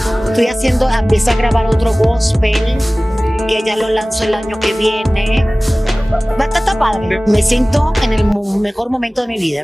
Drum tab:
HH |x-x---x---x-x-x-|x-x---x-x--x--x-|x-x---x---xxx-x-|x-x---x-x--x--x-|
CP |------------x---|--------x-------|------------x---|--------x-------|
SD |------------o---|--------o-------|----r---or--o---|--------o-------|
BD |------o---o---o-|o--o--o---------|----------------|o--o--o---------|

HH |x-x---x---x-x-x-|
CP |------------x---|
SD |------------o---|
BD |------o---o---o-|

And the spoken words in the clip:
Estoy haciendo, empecé a grabar otro gospel que ya lo lanzo el año que viene. Va a estar padre. Me siento en el mejor momento de mi vida.